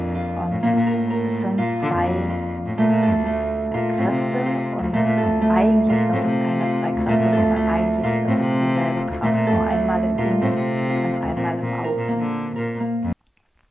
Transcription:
0.00 0.42 F2 medium
0.00 0.62 A#3 medium
0.00 1.82 D4 medium
0.00 0.14 F4 medium
0.00 0.86 A#4 medium
0.15 1.57 F4 medium
0.51 0.62 A2 medium
0.63 0.74 A#2 medium
0.63 2.84 A#3 medium
0.75 1.00 A#2 medium
0.87 1.10 A#4 medium
0.99 1.51 A2 medium
1.10 2.84 A#4 medium
1.58 1.69 A#2 medium
1.58 2.29 F4 medium
1.82 1.93 D3 medium
1.82 4.62 D4 medium
1.94 2.56 F2 medium
2.30 3.73 F4 medium
2.66 2.77 A2 medium
2.78 2.89 A#2 medium
2.78 3.25 A3 medium
2.90 3.15 A#2 medium
3.02 5.17 A4 medium
3.14 3.66 D2 medium
3.26 4.93 A3 medium
3.74 3.84 A#2 medium
3.74 4.45 F4 medium
3.98 4.09 A2 medium
3.98 6.12 C4 medium
4.10 4.72 C3 medium
4.46 5.89 F4 medium
4.82 4.92 D2 medium
4.93 5.04 A#2 medium
4.93 5.41 A3 medium
5.06 5.31 A#2 medium
5.17 7.32 A4 medium
5.30 5.81 D2 medium
5.41 7.08 A3 medium
5.89 6.00 A#2 medium
5.89 6.60 F4 medium
6.13 6.23 A2 medium
6.13 8.27 C4 medium
6.25 6.87 C3 medium
6.60 8.03 F4 medium
6.96 7.07 D2 medium
7.07 7.18 A#2 medium
7.07 7.56 A3 medium
7.20 7.45 A#2 medium
7.33 9.46 A4 medium
7.44 7.95 D2 medium
7.56 9.23 A3 medium
8.03 8.14 A#2 medium
8.03 8.75 F4 medium
8.27 8.38 A2 medium
8.27 10.41 C4 medium
8.40 9.01 C3 medium
8.76 10.17 F4 medium
9.11 9.21 D2 medium
9.22 9.33 A#2 medium
9.22 9.70 A3 medium
9.34 9.60 A#2 medium
9.47 11.66 A4 medium
9.58 10.10 D2 medium
9.70 11.90 A3 medium
10.17 10.28 A#2 medium
10.17 10.89 F4 medium
10.41 10.52 A2 medium
10.41 11.36 C4 medium
10.54 11.15 C3 medium
10.89 13.13 F4 medium
11.25 11.35 D2 medium
11.36 11.47 A#2 medium
11.36 13.13 C4 medium
11.61 11.91 A#2 medium
11.84 12.55 A#4 medium
11.97 12.07 A#2 medium
12.08 12.80 A#3 medium
12.19 12.51 D3 medium
12.55 12.76 A#2 medium
12.55 13.13 A#4 medium
12.80 13.13 A#3 medium
13.03 13.13 F2 medium

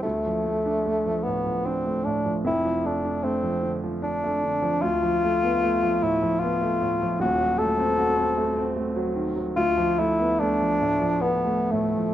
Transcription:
0.03 2.43 D2 medium
0.03 1.25 A3 medium
0.26 0.57 F3 soft
0.44 0.77 A3 soft
0.66 0.97 D4 soft
0.86 1.17 A3 soft
1.06 1.38 F3 soft
1.23 1.58 A2 soft
1.23 1.67 B3 medium
1.46 1.78 F3 soft
1.65 2.06 C4 medium
1.65 1.98 D4 soft
1.86 2.18 A3 soft
2.04 2.38 A2 soft
2.04 2.34 D4 medium
2.25 2.46 F3 soft
2.44 4.78 F1 soft
2.44 4.79 F2 medium
2.44 2.88 E4 medium
2.65 2.98 F3 soft
2.85 3.17 A3 soft
2.85 3.24 D4 medium
3.05 3.37 D4 soft
3.23 3.56 A3 medium
3.23 3.76 C4 medium
3.43 3.75 F3 soft
3.63 3.95 D3 soft
3.83 4.15 F3 medium
4.02 4.35 D4 soft
4.02 4.83 D4 medium
4.24 4.55 A3 soft
4.44 4.75 D3 soft
4.62 4.83 F3 soft
4.82 7.16 D2 medium
4.82 6.05 F4 loud
5.03 5.35 F3 soft
5.23 5.55 A3 medium
5.43 5.75 B3 medium
5.63 5.94 A3 medium
5.83 6.14 F3 soft
6.02 6.34 A2 soft
6.02 6.41 E4 medium
6.22 6.54 F3 medium
6.40 6.74 B3 medium
6.40 7.20 F4 medium
6.62 6.93 A3 medium
6.81 7.13 A2 soft
7.02 7.21 F3 medium
7.19 9.52 D#1 medium
7.19 9.53 D#2 medium
7.19 7.60 F#4 medium
7.40 7.71 F#3 medium
7.58 7.90 A3 medium
7.58 8.76 A4 loud
7.78 8.09 C4 medium
7.98 8.29 F#4 medium
8.18 8.49 C4 medium
8.37 8.69 A3 medium
8.57 8.88 C4 medium
8.76 9.08 A3 medium
8.96 9.28 F#3 medium
9.15 9.48 D#3 medium
9.36 9.57 F#3 medium
9.56 12.13 D2 medium
9.56 10.01 F4 loud
9.78 10.11 F3 medium
9.99 10.32 A3 medium
9.99 10.41 E4 medium
10.19 10.52 B3 medium
10.39 10.73 A3 medium
10.39 11.22 D4 loud
10.61 10.93 F3 soft
10.81 11.15 A2 soft
11.01 11.36 F3 medium
11.21 11.73 B3 medium
11.21 11.60 B3 soft
11.45 11.84 A3 medium
11.71 12.10 A2 soft
11.71 12.13 A3 medium
11.96 12.13 F3 soft

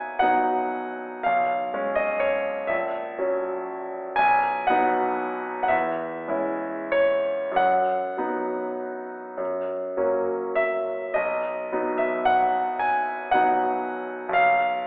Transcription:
0.00 1.26 B1 soft
0.00 0.17 F#3 soft
0.00 0.17 B3 soft
0.00 0.18 D#4 soft
0.00 1.28 D#5 soft
0.00 1.27 E5 medium
0.00 0.19 F#5 medium
0.00 0.20 G#5 medium
0.19 1.21 F#3 soft
0.19 1.22 B3 soft
0.19 1.22 D#4 soft
0.19 1.24 F#5 medium
1.23 1.73 B1 soft
1.23 1.98 F5 medium
1.74 2.67 G#3 soft
1.74 2.67 C#4 soft
1.95 2.21 D#5 medium
2.20 2.70 C#5 medium
2.67 3.18 A#1 soft
2.67 3.68 E5 medium
3.19 4.15 F#3 soft
3.19 4.15 C#4 soft
4.16 4.68 B1 soft
4.16 4.68 G#5 medium
4.67 5.67 F#3 soft
4.67 5.67 B3 soft
4.67 5.68 D#4 soft
4.67 5.61 F#5 medium
5.63 5.71 F#5 medium
5.68 6.27 E2 soft
5.68 6.93 E5 medium
6.28 7.54 G#3 soft
6.28 7.55 C#4 soft
6.28 7.55 E4 soft
6.92 7.58 C#5 medium
7.52 8.14 F#2 soft
7.56 10.57 F#5 medium
8.17 9.34 F#3 soft
8.17 9.34 B3 soft
8.17 9.34 D#4 soft
9.38 9.96 F#2 soft
9.97 11.12 F#3 soft
9.97 11.12 A#3 soft
9.97 11.12 C#4 soft
10.55 11.15 E5 medium
11.14 11.71 B1 soft
11.14 12.00 D#5 medium
11.72 13.30 F#3 soft
11.72 13.30 B3 soft
11.72 13.30 D#4 soft
11.98 12.27 E5 medium
12.25 12.81 F#5 medium
12.79 13.33 G#5 medium
13.31 14.31 F#3 soft
13.31 14.31 B3 soft
13.31 14.31 D#4 soft
13.31 14.34 F#5 medium
14.29 14.82 B1 soft
14.33 14.86 F5 medium

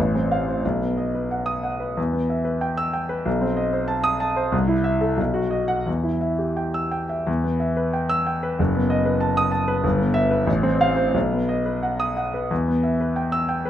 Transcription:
0.00 0.62 A1 medium
0.15 0.41 C4 medium
0.32 0.57 F5 medium
0.48 0.64 C5 soft
0.65 1.94 B1 medium
0.81 1.07 B3 soft
0.97 1.23 D#5 soft
1.15 1.40 B4 soft
1.31 1.57 F#5 soft
1.46 1.73 D#6 medium
1.63 1.90 F#5 soft
1.80 1.97 B4 soft
1.97 3.22 E2 medium
2.12 2.39 B3 soft
2.30 2.56 E5 medium
2.45 2.71 B4 medium
2.61 2.87 G5 medium
2.77 3.03 E6 medium
2.93 3.19 G5 medium
3.09 3.25 B4 medium
3.25 4.49 B1 medium
3.41 3.67 C4 medium
3.57 3.83 D#5 medium
3.73 3.99 C5 medium
3.88 4.14 A5 medium
4.04 4.30 D#6 medium
4.20 4.46 A5 medium
4.36 4.53 C5 medium
4.52 5.16 C2 medium
4.68 4.95 E4 medium
4.84 5.11 E5 medium
5.01 5.18 A4 medium
5.17 5.84 B1 medium
5.34 5.62 F#4 medium
5.51 5.79 D#5 medium
5.68 5.86 F#5 medium
5.86 7.23 E2 medium
6.03 6.32 E4 soft
6.21 6.50 E5 soft
6.39 6.67 G4 soft
6.57 6.85 G5 soft
6.74 7.03 E6 medium
6.91 7.20 G5 soft
7.09 7.27 E5 soft
7.27 8.54 E2 medium
7.44 7.71 B3 medium
7.60 7.87 E5 medium
7.77 8.04 B4 medium
7.93 8.20 G5 medium
8.09 8.36 E6 medium
8.27 8.52 G5 medium
8.43 8.59 B4 medium
8.59 9.80 F#1 medium
8.75 9.00 B3 medium
8.90 9.15 D#5 medium
9.06 9.31 B4 medium
9.21 9.46 A5 medium
9.37 9.62 D#6 medium
9.52 9.77 A5 medium
9.68 9.84 B4 medium
9.84 10.46 G1 medium
9.98 10.24 B3 medium
10.14 10.40 E5 medium
10.31 10.47 B4 medium
10.47 11.12 A1 medium
10.63 10.90 C4 medium
10.81 11.08 F5 medium
10.96 11.14 C5 medium
11.14 12.46 B1 medium
11.31 11.59 B3 medium
11.49 11.76 D#5 medium
11.66 11.93 B4 medium
11.83 12.10 F#5 medium
12.00 12.27 D#6 medium
12.17 12.44 F#5 medium
12.34 12.50 B4 medium
12.51 13.69 E2 medium
12.68 12.94 B3 soft
12.83 13.10 E5 medium
13.01 13.26 B4 medium
13.16 13.42 G5 medium
13.32 13.58 E6 medium
13.49 13.69 G5 medium
13.65 13.69 B4 medium

